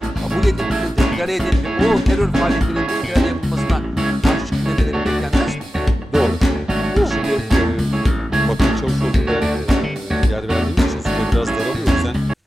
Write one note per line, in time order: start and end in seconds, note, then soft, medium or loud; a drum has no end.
0.03 muted clean electric guitar stroke soft
0.03 closed hi-hat medium
0.15 0.43 G#1 loud
0.15 muted clean electric guitar stroke soft
0.15 snare soft
0.15 open hi-hat medium
0.30 0.42 A3 medium
0.30 0.43 E4 medium
0.30 0.43 G#4 medium
0.30 0.43 C#5 medium
0.30 closed hi-hat medium
0.43 0.63 A1 loud
0.43 muted clean electric guitar stroke soft
0.43 kick loud
0.43 closed hi-hat medium
0.58 0.70 A3 medium
0.58 0.70 E4 medium
0.58 0.70 G#4 medium
0.58 0.71 C#5 medium
0.58 closed hi-hat medium
0.70 0.90 A1 loud
0.70 0.84 A3 medium
0.70 0.84 E4 medium
0.70 0.85 G#4 medium
0.70 0.85 E5 medium
0.70 open hi-hat medium
0.85 muted clean electric guitar stroke soft
0.85 closed hi-hat soft
0.98 1.15 A3 medium
0.98 1.13 E4 medium
0.98 1.12 G#4 medium
0.98 1.11 C#5 medium
0.98 muted slap bass stroke medium
0.98 kick loud
0.98 snare loud
0.98 clap loud
0.98 closed hi-hat medium
1.11 1.21 A2 medium
1.11 muted clean electric guitar stroke soft
1.11 closed hi-hat soft
1.25 muted clean electric guitar stroke soft
1.25 open hi-hat medium
1.39 1.49 A1 medium
1.39 1.51 A3 soft
1.39 1.51 E4 medium
1.39 1.52 G#4 medium
1.39 1.51 C#5 medium
1.39 closed hi-hat soft
1.52 muted clean electric guitar stroke soft
1.52 kick loud
1.52 snare medium
1.65 1.78 A3 medium
1.65 1.79 E4 medium
1.65 1.79 G#4 medium
1.65 1.79 C#5 medium
1.79 1.99 B1 medium
1.79 1.93 A3 medium
1.79 1.93 E4 medium
1.79 1.93 G#4 medium
1.79 1.93 C#5 medium
1.79 snare medium
1.95 muted clean electric guitar stroke soft
1.95 snare medium
2.06 muted clean electric guitar stroke soft
2.06 kick loud
2.06 snare loud
2.20 2.30 F#1 medium
2.20 muted clean electric guitar stroke soft
2.34 2.49 G1 medium
2.34 2.49 A3 medium
2.34 2.49 E4 medium
2.34 2.48 G#4 medium
2.34 2.48 C#5 medium
2.34 snare loud
2.49 2.58 G#1 medium
2.49 2.61 A3 soft
2.49 2.60 E4 medium
2.49 2.60 G#4 soft
2.49 2.60 C#5 medium
2.49 snare medium
2.61 2.81 A1 loud
2.61 muted clean electric guitar stroke soft
2.61 kick medium
2.61 closed hi-hat medium
2.76 2.86 C#4 medium
2.76 2.87 E4 medium
2.76 2.87 G#4 medium
2.76 2.87 C#5 medium
2.88 3.01 C#4 medium
2.88 3.01 E4 medium
2.88 3.02 G#4 medium
2.88 3.01 C#5 medium
2.88 open hi-hat medium
3.03 3.12 A2 medium
3.03 muted clean electric guitar stroke soft
3.15 3.35 E2 loud
3.15 3.36 C#4 medium
3.15 3.30 E4 medium
3.15 3.29 G#4 medium
3.15 3.29 C#5 medium
3.15 kick loud
3.15 snare loud
3.15 clap medium
3.15 closed hi-hat medium
3.30 muted clean electric guitar stroke medium
3.43 3.63 C#2 medium
3.43 muted clean electric guitar stroke soft
3.43 open hi-hat medium
3.57 3.70 C#4 medium
3.57 3.69 E4 medium
3.57 3.69 G#4 medium
3.57 3.69 C#5 medium
3.70 3.89 A1 medium
3.70 kick loud
3.70 closed hi-hat medium
3.84 muted clean electric guitar stroke soft
3.96 4.16 C#2 medium
3.96 4.14 C#4 medium
3.96 4.11 E4 loud
3.96 4.11 G#4 medium
3.96 4.11 C#5 loud
3.96 open hi-hat medium
4.12 muted clean electric guitar stroke soft
4.23 4.43 A1 loud
4.23 4.41 C#4 medium
4.23 4.39 E4 medium
4.23 4.38 G#4 medium
4.23 4.38 C#5 loud
4.23 kick loud
4.23 snare loud
4.23 clap loud
4.23 closed hi-hat medium
4.39 muted clean electric guitar stroke soft
4.52 4.71 C#2 medium
4.52 muted clean electric guitar stroke soft
4.52 snare soft
4.52 open hi-hat medium
4.66 4.78 C#4 soft
4.66 4.78 E4 soft
4.66 4.78 G#4 medium
4.66 4.78 C#5 medium
4.78 4.98 D2 loud
4.78 muted clean electric guitar stroke soft
4.78 kick loud
4.78 closed hi-hat medium
4.93 5.04 A3 medium
4.93 5.05 D4 medium
4.93 5.04 F#4 medium
4.93 5.06 C#5 medium
5.05 5.25 D2 medium
5.05 5.19 A3 medium
5.05 5.19 D4 medium
5.05 5.19 F#4 medium
5.05 5.19 D5 medium
5.05 open hi-hat medium
5.20 muted clean electric guitar stroke soft
5.32 5.50 A3 medium
5.32 5.46 D4 medium
5.32 5.46 F#4 medium
5.32 5.46 C#5 loud
5.32 muted slap bass stroke soft
5.32 kick loud
5.32 snare loud
5.32 clap medium
5.32 closed hi-hat medium
5.47 5.57 D3 loud
5.47 muted clean electric guitar stroke medium
5.60 muted clean electric guitar stroke soft
5.60 open hi-hat medium
5.74 5.84 D2 medium
5.74 5.87 A3 medium
5.74 5.87 D4 medium
5.74 5.86 F#4 medium
5.74 5.86 C#5 medium
5.87 kick loud
5.87 closed hi-hat medium
6.02 muted clean electric guitar stroke medium
6.14 6.34 E2 loud
6.14 6.31 A3 medium
6.14 6.28 D4 medium
6.14 6.27 F#4 loud
6.14 6.27 C#5 loud
6.14 open hi-hat medium
6.28 muted clean electric guitar stroke medium
6.41 6.62 D2 medium
6.41 muted clean electric guitar stroke medium
6.41 kick loud
6.41 snare loud
6.41 clap loud
6.41 closed hi-hat medium
6.56 muted clean electric guitar stroke soft
6.68 6.89 G#1 loud
6.68 6.83 A3 medium
6.68 6.83 D4 medium
6.68 6.82 F#4 medium
6.68 6.82 C#5 medium
6.68 open hi-hat medium
6.83 6.95 A3 medium
6.83 6.96 D4 medium
6.83 6.95 F#4 medium
6.83 6.95 C#5 medium
6.96 7.16 A1 loud
6.96 muted clean electric guitar stroke soft
6.96 kick loud
6.96 closed hi-hat medium
7.11 7.21 A3 medium
7.11 7.22 E4 medium
7.11 7.23 G#4 medium
7.11 7.23 C#5 medium
7.23 7.36 A3 medium
7.23 7.37 E4 medium
7.23 7.37 G#4 medium
7.23 7.36 C#5 medium
7.23 open hi-hat medium
7.37 7.48 A2 medium
7.37 muted clean electric guitar stroke medium
7.50 7.71 E2 loud
7.50 7.67 A3 medium
7.50 7.65 E4 medium
7.50 7.64 G#4 medium
7.50 7.64 C#5 medium
7.50 kick loud
7.50 snare loud
7.50 clap loud
7.50 closed hi-hat medium
7.65 muted clean electric guitar stroke soft
7.78 7.98 C#2 medium
7.78 muted clean electric guitar stroke soft
7.78 open hi-hat medium
7.93 8.05 A3 medium
7.93 8.05 E4 medium
7.93 8.05 G#4 medium
7.93 8.05 C#5 medium
8.05 8.25 A1 loud
8.05 kick loud
8.05 closed hi-hat medium
8.19 muted clean electric guitar stroke medium
8.32 8.52 C#2 loud
8.32 8.49 A3 medium
8.32 8.47 E4 medium
8.32 8.47 G#4 medium
8.32 8.46 C#5 loud
8.32 open hi-hat medium
8.47 muted clean electric guitar stroke soft
8.60 8.80 A1 medium
8.60 8.77 A3 medium
8.60 8.73 E4 medium
8.60 8.73 G#4 loud
8.60 8.72 C#5 loud
8.60 kick loud
8.60 snare loud
8.60 clap medium
8.60 closed hi-hat medium
8.74 muted clean electric guitar stroke soft
8.86 9.06 C#2 loud
8.86 muted clean electric guitar stroke soft
8.86 snare soft
8.86 open hi-hat medium
9.01 9.11 A3 soft
9.01 9.13 E4 medium
9.01 9.13 G#4 medium
9.01 9.12 C#5 medium
9.13 9.34 D2 loud
9.13 muted clean electric guitar stroke soft
9.13 kick loud
9.13 closed hi-hat medium
9.27 9.39 A3 medium
9.27 9.40 D4 medium
9.27 9.40 F#4 medium
9.27 9.41 C#5 medium
9.40 9.62 D2 medium
9.40 9.54 A3 medium
9.40 9.55 D4 medium
9.40 9.55 F#4 medium
9.40 9.55 D5 medium
9.40 open hi-hat medium
9.55 muted clean electric guitar stroke soft
9.68 9.85 A3 medium
9.68 9.82 D4 medium
9.68 9.81 F#4 medium
9.68 9.81 C#5 medium
9.68 muted slap bass stroke medium
9.68 kick loud
9.68 snare loud
9.68 clap medium
9.68 closed hi-hat medium
9.82 9.93 D3 medium
9.82 muted clean electric guitar stroke soft
9.96 muted clean electric guitar stroke soft
9.96 open hi-hat medium
10.10 10.20 D2 medium
10.10 10.23 A3 medium
10.10 10.23 D4 medium
10.10 10.23 F#4 medium
10.10 10.22 C#5 medium
10.23 kick loud
10.23 closed hi-hat medium
10.38 muted clean electric guitar stroke soft
10.49 10.70 E2 medium
10.49 10.67 A3 medium
10.49 10.64 D4 medium
10.49 10.63 F#4 loud
10.49 10.63 C#5 loud
10.49 open hi-hat medium
10.64 muted clean electric guitar stroke soft
10.77 10.97 D2 medium
10.77 muted clean electric guitar stroke soft
10.77 kick loud
10.77 snare loud
10.77 clap loud
10.77 closed hi-hat medium
10.92 muted clean electric guitar stroke soft
11.05 11.25 G#1 medium
11.05 11.20 A3 medium
11.05 11.19 D4 medium
11.05 11.19 F#4 medium
11.05 11.18 C#5 medium
11.05 open hi-hat medium
11.19 11.32 A3 soft
11.19 11.32 D4 medium
11.19 11.32 F#4 medium
11.19 11.31 C#5 medium
11.32 11.52 A1 loud
11.32 muted clean electric guitar stroke soft
11.32 kick loud
11.32 closed hi-hat medium
11.47 11.58 C#4 medium
11.47 11.59 E4 medium
11.47 11.60 G#4 medium
11.47 11.59 C#5 medium
11.59 11.73 C#4 medium
11.59 11.73 E4 medium
11.59 11.74 G#4 medium
11.59 11.73 C#5 medium
11.59 open hi-hat medium
11.74 11.84 A2 medium
11.74 muted clean electric guitar stroke soft
11.86 12.07 E2 loud
11.86 12.04 C#4 medium
11.86 12.03 E4 medium
11.86 12.02 G#4 medium
11.86 12.02 C#5 loud
11.86 kick loud
11.86 snare loud
11.86 clap medium
11.86 closed hi-hat medium
12.03 muted clean electric guitar stroke medium
12.14 12.34 C#2 loud
12.14 muted clean electric guitar stroke soft
12.14 open hi-hat medium
12.30 12.34 C#4 medium
12.30 12.34 E4 medium
12.30 12.34 G#4 medium
12.30 12.34 C#5 medium